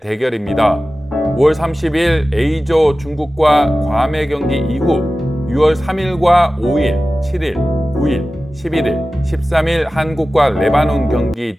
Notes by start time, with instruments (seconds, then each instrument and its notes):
0.46 upright bass C#2, grand piano A3 D4 G4 C#5 E5
1.11 grand piano A3 D4 G4 C#5 E5
1.25 upright bass C#2
2.04 upright bass C#2
2.83 upright bass C#2
3.48 grand piano A3 D4 G4 C#5 E5
3.62 upright bass C#2
4.41 upright bass C#2, grand piano F#3 B3 E4 A4 C#5
4.80 grand piano F#3 B3 E4 A4 C#5
5.19 upright bass C#2
5.98 upright bass C#2
6.63 grand piano C#3 G3 F#4 B4 D5
6.77 upright bass C#2
7.54 upright bass C#2, grand piano F#3 B3 E4 A4 E5
7.95 grand piano F#3 B3 E4 A4 C#5
8.33 upright bass C#2
8.73 grand piano F#3 B3 E4 A4 E5
9.12 upright bass C#2
9.92 upright bass C#2
10.55 grand piano A3 D4 G4 C#5 E5
10.70 upright bass C#2
11.09 grand piano F#3 B3 E4 A4 C#5